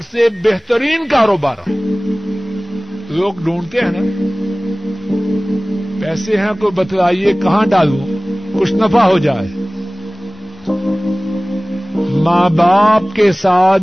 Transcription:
1.66 G3 A#3 D4 A4, shaker
2.11 shaker
2.34 shaker
2.54 shaker
2.97 shaker
3.20 shaker
3.40 shaker
3.81 G3 A#3 D4 A#4, shaker
4.07 shaker
4.24 shaker
4.68 shaker
4.91 shaker
5.10 G3 A#3 D4 A4, shaker
5.52 shaker
5.76 shaker
5.97 shaker
6.38 shaker
6.62 shaker
6.82 shaker
7.24 G3 A#3 D4 A#4, shaker
7.48 shaker
7.68 shaker
8.12 shaker
8.34 shaker
8.54 G3 C4 D#4 A#4, shaker
8.96 shaker
9.19 shaker
9.39 shaker
9.83 shaker
10.06 shaker
10.27 shaker
10.67 G3 C4 D#4 C5, shaker
10.92 shaker
11.11 shaker
11.54 shaker
11.77 shaker
11.95 G3 C4 D#4 A#4, shaker
12.40 shaker
12.63 shaker
12.83 shaker
13.25 shaker

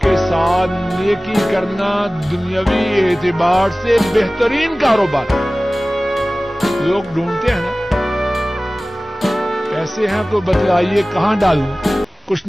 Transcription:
0.02 F#1 G#3 A3 C#4 E4 F#4 C#5 E5 F#5 C#6, kick, ride
0.06 A3 F#4
0.46 ride, tambourine
0.90 E1, ride, tambourine
1.34 A3 C#4 E4 F#4 G#4, snare, ride, tambourine
1.79 ride
2.22 F#1, ride, tambourine
2.65 G#1 G#2 G#3 C4 D#4 F#4 G#4 C5 D#5 C6, kick, ride
3.10 ride, tambourine
3.33 A#4
3.53 F#1 C5, ride, tambourine
3.97 G#3 C4 D#4 F#4 G#4 A#4, snare, ride, tambourine
4.42 ride
4.66 G#4
4.85 C2, ride, tambourine
4.89 C5
5.28 C#2 C#3 G#3 B3 C#4 F4 G#4 B4 C#5 F5 G#5 C#6, kick, ride
5.72 ride, tambourine
6.17 G#1, ride, tambourine
6.60 G#3 B3 C#4 F4 C#5, snare, ride, tambourine
7.04 ride
7.27 A4
7.48 A1 B4, kick, ride, tambourine
7.91 B1 B2 A3 B3 D4 F#4 A4 B4 D5 F#5 A5 D6, kick, ride
8.35 ride, tambourine
8.58 B4
8.78 F#1 A4, ride, tambourine
9.21 A3 B3 D4 F#4 A4 D5, snare, ride, tambourine
9.65 ride
9.91 F#4
10.08 F#1 F#4, ride, tambourine
10.53 G#1 G#2 G#3 C4 D#4 F#4 G#4 C5 G#5 D#6, kick, ride
10.96 ride, tambourine
11.40 F1, ride, tambourine
11.82 G#3 A#3 D#4 F#4 G#4, snare, ride, tambourine
11.90 C4

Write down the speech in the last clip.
کے ساتھ نیکی کرنا دنیاوی اعتبار سے بہترین کاروبار ہے۔ لوگ ڈھونڈتے ہیں نا۔ پیسے ہیں، کوئی بتلائیے کہاں ڈالوں؟ کچھ